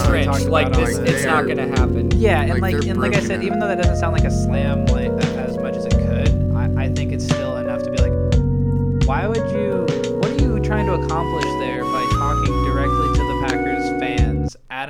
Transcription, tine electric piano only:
X:1
M:6/8
L:1/16
Q:3/8=58
K:F#
V:1 name="Tine electric piano"
c2 B2 A G3 F2 E2- | E2 z6 e2 d2- | d2 c2 B A3 c2 =d2- | =d2 z4 d2 c2 B2 |
A2 z4 c B A G3 | [DFGB]4 z2 [DFGc]4 z2 | [C=DFB]4 z2 [CDFA]4 z2 |]
V:2 name="Tine electric piano"
[F,B,CA]8- [F,B,CA]2 [F,A,B,C]2 | [E,G,A,]2 z8 z2 | [E,G,A,]2 z8 [E,G,A,]2 | [=D,F,B,]2 z8 z2 |
[C,F,A,B,]2 z8 z2 | z12 | z12 |]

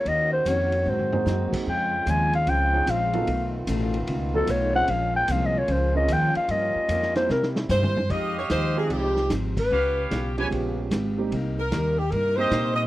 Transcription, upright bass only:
X:1
M:4/4
L:1/8
Q:"Swing" 1/4=149
K:Fm
V:1 name="Upright bass" clef=bass
E,,2 F,,2 A,,2 _G,, z | F,,2 E,,2 D,,2 B,,,2 | =B,,,2 =A,,,2 D,,2 B,,,2 | B,,,2 C,,2 D,,2 E,, z |
G,, z F,,2 C,2 G,,2 | F,,2 E,,2 C,,2 A,,,2 | D,,2 _C,,2 B,,,2 A,,,2 | C,,2 E,,2 G,,2 B,,2 |]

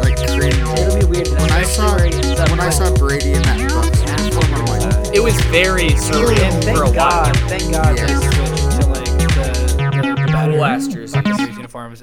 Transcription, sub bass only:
X:1
M:4/4
L:1/16
Q:"Swing 16ths" 1/4=123
K:C#dor
V:1 name="Sub bass" clef=bass
C,,3 C,, z2 C,,3 z C,,3 C,,3 | C,,3 C,, z2 C,,3 z C,,3 C,,3 | G,,,3 G,,, z2 G,,,3 z G,,,3 G,,,3 | G,,,3 G,,, z2 G,,,3 z G,,,3 G,,,3 |
C,,3 C,, z2 C,,3 z C,,3 C,,3 | z16 |]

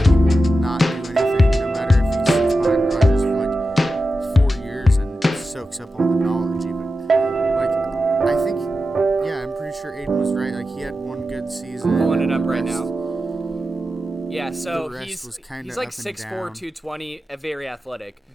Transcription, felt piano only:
X:1
M:4/4
L:1/8
Q:"Swing 16ths" 1/4=81
K:Ddor
V:1 name="Felt piano"
z3 [Ge]3 [Fd] [Ec] | [Ge]6- [Ge] z | z3 [Ge]3 [Fd]2 | [Gd]6 z2 |
[F,A,CDE]8 |]
V:2 name="Felt piano"
[F,CE]3 z4 z | [G,B,D]8 | [F,CE] z6 z | z3 [G,B,D]3 z2 |
z8 |]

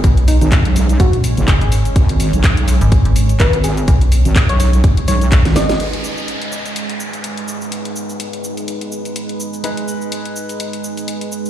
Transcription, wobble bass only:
X:1
M:4/4
L:1/16
Q:"Swing 16ths" 1/4=125
K:G#m
V:1 name="Wobble bass" clef=bass
z3 G,,,2 B,,,3 z3 F,,,2 z3 | G,,,3 B,,,4 z4 z G,,,4 | z3 G,,,2 B,,,3 z2 B,,,3 G,,,3 | z16 |
z16 | z16 |]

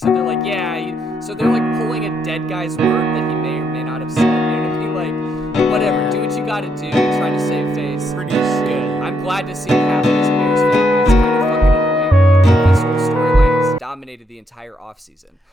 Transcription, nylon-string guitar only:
X:1
M:4/4
L:1/8
Q:"Swing 16ths" 1/4=87
K:F#
V:1 name="Nylon-string guitar"
[D,A,CF]4 [D,A,CF]4 | [D,A,CF]4 [D,A,CF]4 | [=D,G,B,F]4 [D,G,B,F]4 | [=D,G,B,F]4 [D,G,B,F] [D,G,B,F]2 [D,G,B,G] |
[D,A,CF]4 [A,,D,CF]4 |]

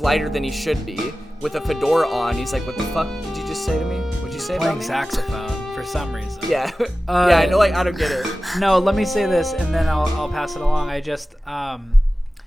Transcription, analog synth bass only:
X:1
M:4/4
L:1/16
Q:"Swing 16ths" 1/4=66
K:Fm
V:1 name="Analog synth bass" clef=bass
F,,,3 z6 G,,, G,,,2 G,,,4 | C,,3 z6 B,,, B,,,2 z2 B,,,2 | C,,3 z6 D,, D,,3 z3 |]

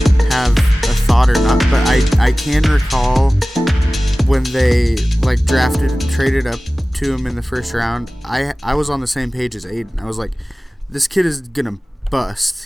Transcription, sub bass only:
X:1
M:4/4
L:1/16
Q:"Swing 16ths" 1/4=116
K:Gmix
V:1 name="Sub bass" clef=bass
G,,, z2 G,,,3 D,,,3 G,,,3 G,,, z G,,,2 | G,,, z2 G,,,3 D,,,3 G,, z2 D,,2 G,,,2 | D,, z2 D,,3 A,,,3 D,,3 D,, z D,,2 | D,, z2 D,,3 A,,,3 D,,3 D,, z G,,,2 |
G,,, z2 G,,,3 D,,,3 G,,,3 G,,, z G,,,2 | G,,, z2 G,,,3 D,,,3 D,,,3 G,,,2 G,,,2 |]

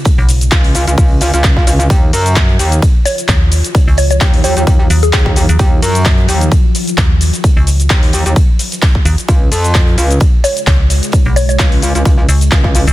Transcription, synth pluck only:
X:1
M:4/4
L:1/16
Q:"Swing 16ths" 1/4=130
K:Ebm
V:1 name="Synth pluck"
z16 | z8 z2 d z4 z | z2 d d z2 d z4 A4- A- | A z12 z3 |
z16 | z8 z2 d z4 z | z2 d d z12 |]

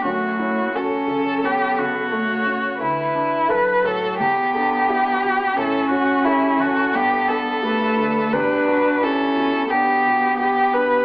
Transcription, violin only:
X:1
M:4/4
L:1/8
Q:1/4=88
K:Edor
V:1 name="Violin"
F2 A2 G F3 | E2 B A G4 | A F E F G A3 | B B A2 G2 G B |]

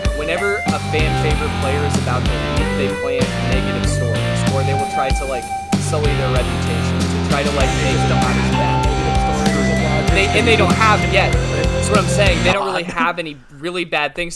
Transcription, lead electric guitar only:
X:1
M:4/4
L:1/8
Q:1/4=96
K:Flyd
V:1 name="Lead electric guitar"
d f g4 z2 | B B d2 d2 g2- | g6 z2 | g3 a g2 e f- |
f2 f2 c3 z |]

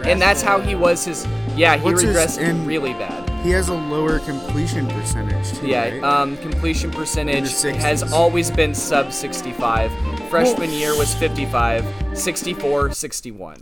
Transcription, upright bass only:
X:1
M:4/4
L:1/16
Q:"Swing 16ths" 1/4=74
K:Dphr
V:1 name="Upright bass" clef=bass
D,, D,, z4 A,,,4 G,, z4 z | D,, D,, z4 A,,,4 G,, z4 z | D,, D,, z4 A,,,4 G,, z4 z | D,, D,, z4 A,,,4 G,, z4 z |]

